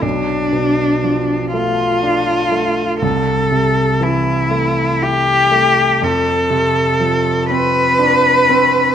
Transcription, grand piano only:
\new Staff \with { instrumentName = "Grand piano" } { \clef bass \time 3/4 \key a \minor \tempo 4 = 60 b,,8 b,8 f8 a8 d'8 a8 | c,8 c8 e8 a8 e'8 a8 | f,8 c8 f8 c'8 d'8 c'8 | }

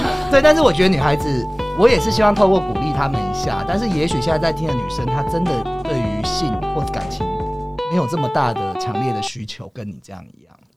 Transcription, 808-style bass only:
\new Staff \with { instrumentName = "808-style bass" } { \clef bass \time 4/4 \key fis \phrygian \tempo 4 = 155 g,,8. g,,8. g,,4 g,,8 g,,4 | g,,8. b,,8 b,16 g,,4. g,,8 g,,8 | fis,,8. fis,,8. fis,,4 fis,,8 fis,,4 | fis,,8 a,,16 fis,,8. fis,,2 fis,,8 |
g,,8. g,,8. g,,4 g,,8 g,,4 | r1 | }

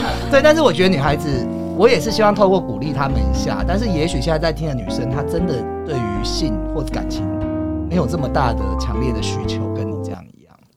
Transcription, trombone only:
\new Staff \with { instrumentName = "Trombone" } { \time 4/4 \key bes \lydian \tempo 4 = 118 bes4. des'8 f'8 e'4 d'8~ | d'8 c'4 c'2 des'8~ | des'4 r8 e'8 a'8 g'4 f'8~ | f'8 dis'4 dis'2 c'8~ |
c'4~ c'16. f'32 e'8 g'8 e'4 c'8 | }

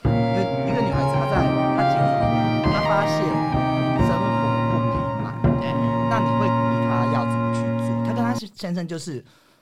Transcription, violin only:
\new Staff \with { instrumentName = "Violin" } { \time 3/4 \key bes \dorian \tempo 4 = 130 f''4. bes''8 aes''8 g''8~ | g''4 f''8 ees''8 g''4 | c'''8 bes''4 aes''8 g''4 | bes''2~ bes''8 r8 |
bes''2.~ | bes''2. | }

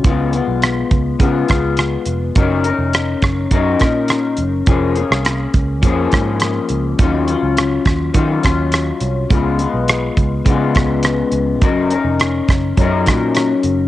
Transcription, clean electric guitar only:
\new Staff \with { instrumentName = "Clean electric guitar" } { \time 4/4 \key des \major \tempo 4 = 104 <des aes ces' f'>8 <aes ces' f'>4. <des aes ces' f'>8 <aes ces' f'>4. | <ges des' ees' bes'>8 <des' ees' bes'>4. <ges des' ees' bes'>8 <des' ees' bes'>4. | <f bes des' aes'>8 <bes des' aes'>4. <f bes des' aes'>2 | <ees ges des' f'>8 <ges des' f'>4. <ees ges des' f'>8 <ges des' f'>4. |
<des aes ces' f'>8 <aes ces' f'>4. <des aes ces' f'>2 | <ges des' ees' bes'>8 <des' ees' bes'>4. <ges des' ees' bes'>2 | }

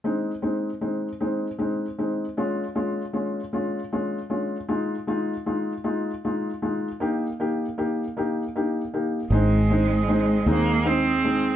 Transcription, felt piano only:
\new Staff \with { instrumentName = "Felt piano" } { \time 6/8 \key aes \major \tempo 4. = 52 <aes c' ees'>8 <aes c' ees'>8 <aes c' ees'>8 <aes c' ees'>8 <aes c' ees'>8 <aes c' ees'>8 | <aes des' f'>8 <aes des' f'>8 <aes des' f'>8 <aes des' f'>8 <aes des' f'>8 <aes des' f'>8 | <aes ees' f'>8 <aes ees' f'>8 <aes ees' f'>8 <aes ees' f'>8 <aes ees' f'>8 <aes ees' f'>8 | <bes ees' g'>8 <bes ees' g'>8 <bes ees' g'>8 <bes ees' g'>8 <bes ees' g'>8 <bes ees' g'>8 |
<aes c' ees'>8 <aes c' ees'>8 <aes c' ees'>8 <aes c' ees'>8 <aes c' ees'>8 <aes c' ees'>8 | }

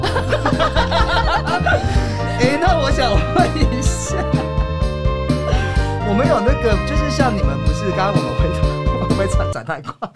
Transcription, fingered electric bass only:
\new Staff \with { instrumentName = "Fingered electric bass" } { \clef bass \time 4/4 \key g \minor \tempo 4 = 126 f,,8 a,,8 c,8 f,8 c,16 ees,16 r16 d,16 r16 ees,16 f,,16 fis,,16 | g,,8 a,,8 r8 bes,,8 c,8 a,,8 bes,,8 a,,8~ | a,,8 c,8 d,8. ees,16 d,8 c,8 d,8 fis,,8 | g,,8 a,,8. r16 bes,,16 c,16 c,8 d,8 c,8 a,,8~ |
a,,8 d,8 r8 ees,8 d8 a,,8 fis,,8 fis,,8 | }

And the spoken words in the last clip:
哈哎、那我想问一下。我们有那个，就是像你们不是刚刚我们回答，会不会转转太快？